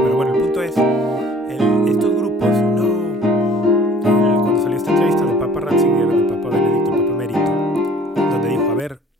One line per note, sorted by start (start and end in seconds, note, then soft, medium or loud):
0.00 0.34 C3 medium
0.00 0.35 A#3 medium
0.00 0.34 D#4 medium
0.00 0.33 G4 medium
0.34 0.75 A#3 medium
0.34 0.76 D#4 medium
0.34 0.76 G4 medium
0.76 1.17 C3 medium
0.76 1.17 A#3 medium
0.76 1.17 D#4 loud
0.76 1.15 G4 medium
1.17 1.59 A#3 medium
1.17 1.58 D#4 medium
1.17 1.58 G4 medium
1.59 2.00 A#2 medium
1.59 2.00 G#3 medium
1.59 1.99 D#4 medium
1.59 1.98 F4 loud
1.99 2.40 G#3 soft
1.99 2.41 D#4 soft
1.99 2.40 F4 medium
2.41 2.82 A#2 medium
2.41 2.82 G#3 medium
2.41 2.81 D#4 medium
2.41 2.80 F4 medium
2.81 3.22 G#3 soft
2.81 3.22 D#4 medium
2.81 3.22 F4 medium
3.22 3.63 A#2 medium
3.22 3.64 G#3 medium
3.22 3.63 D#4 medium
3.22 3.62 F4 medium
3.63 4.03 G#3 soft
3.63 4.04 D#4 medium
3.63 4.04 F4 medium
4.04 4.45 A#2 medium
4.04 4.46 G#3 medium
4.04 4.46 D#4 medium
4.04 4.44 F4 medium
4.45 4.86 G3 medium
4.45 4.87 D4 medium
4.45 4.87 F4 medium
4.86 5.28 D#3 medium
4.86 5.28 G3 medium
4.86 5.28 D4 medium
4.86 5.27 F4 loud
5.28 5.69 G3 soft
5.28 5.69 D4 soft
5.28 5.69 F4 medium
5.69 6.10 D#3 medium
5.69 6.11 G3 medium
5.69 6.11 D4 medium
5.69 6.09 F4 loud
6.10 6.51 G3 soft
6.10 6.52 D4 medium
6.10 6.51 F4 medium
6.51 6.92 D#3 medium
6.51 6.93 G3 medium
6.51 6.92 D4 medium
6.51 6.91 F4 medium
6.92 7.33 G3 soft
6.92 7.34 D4 medium
6.92 7.33 F4 medium
7.33 7.75 D#3 medium
7.33 7.75 G3 medium
7.33 7.75 D4 loud
7.33 7.74 F4 medium
7.75 8.15 G3 soft
7.75 8.16 D4 medium
7.75 8.16 F4 medium
8.16 8.57 D#3 medium
8.16 8.57 G3 medium
8.16 8.57 D4 medium
8.16 8.55 F4 medium
8.57 8.80 G3 soft
8.57 8.80 D4 medium
8.57 8.80 F4 medium